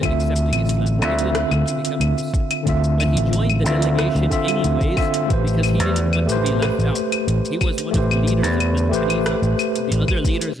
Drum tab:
HH |x--xx--xx--xx--x|x--xx--xx--xx--x|x--xx--xx--xx--x|x--xx--xx--xx--x|
SH |xxxxxxxxxxxxxxxx|xxxxxxxxxxxxxxxx|xxxxxxxxxxxxxxxx|xxxxxxxxxxxxxxxx|
CL |x--x--x--x--x--x|--x--x--x--x--x-|--x--x--x--x--x-|-x--x--x--x--x--|
SD |--------r-------|--------r-------|--------r-------|--------r-------|
BD |o-------------o-|o---------o--oo-|o-------------o-|o------------oo-|